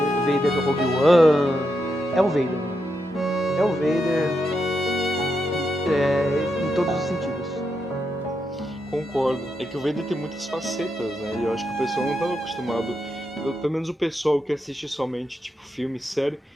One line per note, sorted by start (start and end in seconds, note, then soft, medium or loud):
0.00 0.40 B2 medium
0.00 3.10 B2 medium
0.00 0.78 F#3 medium
0.00 8.55 F#3 medium
0.00 1.12 B3 medium
0.00 0.11 E4 medium
0.00 3.10 E4 medium
0.00 2.84 G#4 loud
0.00 3.10 B4 medium
0.00 0.69 F#5 medium
0.00 0.39 G#5 loud
0.11 1.42 E4 medium
0.44 3.11 F#2 medium
0.44 0.76 F#5 medium
0.78 1.43 F#3 medium
0.78 1.14 E5 medium
0.78 2.04 G#5 medium
1.12 2.11 B3 soft
1.12 1.48 D#5 medium
1.45 2.46 F#3 medium
1.45 2.81 C#5 medium
1.79 2.80 E4 medium
2.13 3.12 B3 medium
2.13 3.40 D#5 medium
2.47 3.13 F#3 medium
2.81 3.14 E4 medium
3.14 5.82 F#2 medium
3.14 8.55 F#2 medium
3.14 8.56 D#4 medium
3.14 8.20 F#4 loud
3.14 8.56 A#4 medium
3.14 3.79 C#5 medium
3.49 4.16 C#3 soft
3.83 4.84 A#3 medium
3.83 4.46 D#5 medium
4.18 5.18 C#3 medium
4.45 4.54 E5 medium
4.51 5.50 C#4 medium
4.51 5.52 F#5 loud
4.86 6.17 A#3 medium
5.18 6.19 C#3 medium
5.18 6.45 G#5 soft
5.52 6.84 C#4 medium
5.52 5.88 F#5 loud
5.87 8.56 C#2 medium
5.87 7.91 C#5 medium
6.21 6.87 C#3 soft
6.55 7.54 A#3 soft
6.88 7.89 C#3 medium
6.88 8.16 F#5 medium
7.22 8.23 C#4 medium
7.56 8.56 A#3 soft
7.90 8.57 C#3 medium
7.90 8.22 C#5 medium
8.25 8.58 C#4 medium
8.25 8.57 G#5 medium
8.59 11.28 C#2 medium
8.64 9.94 E5 medium
9.27 9.93 G#3 soft
9.27 9.94 C#4 soft
9.27 9.94 E4 soft
9.96 10.62 G#3 soft
9.96 10.62 C#4 soft
9.96 10.62 E4 soft
9.96 11.35 E5 medium
10.64 11.30 G#3 soft
10.64 11.30 C#4 soft
10.64 11.30 E4 soft
11.32 13.65 G#1 medium
11.32 12.70 G#5 medium
12.00 12.66 G#3 soft
12.00 12.66 C#4 soft
12.00 12.66 E4 soft
12.68 13.34 G#3 soft
12.68 13.34 C#4 soft
12.68 13.34 E4 soft
12.68 13.65 F#5 medium
13.36 13.65 G#3 soft
13.36 13.65 C#4 soft
13.36 13.65 E4 soft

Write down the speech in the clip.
Vader do Rogue One. É o Vader, mano. É o Vader é, em todos os sentidos. Concordo. É que o Vader tem muitas facetas, né? E eu acho que o pessoal não estava acostumado, pelo menos o pessoal que assiste somente tipo filme, série,